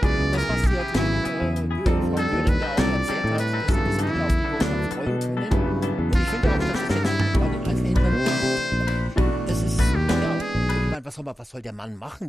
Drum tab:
RD |------------|------------|------------|------------|
HH |x-x-x-x-x-x-|x-x-x-x-x-x-|x-x-x-x-x-x-|x-x-x-------|
SD |------o-----|------o-----|------o-----|-------oooo-|
FT |------------|------------|------------|-----------o|
BD |o---o-------|o---o-------|o---o-------|o---o-o-----|

RD |x-x-x-x-x-x-|x-x-x-x-x-x-|
HH |------------|------------|
SD |------o-----|------o-----|
FT |------------|------------|
BD |o---o-------|o---o-------|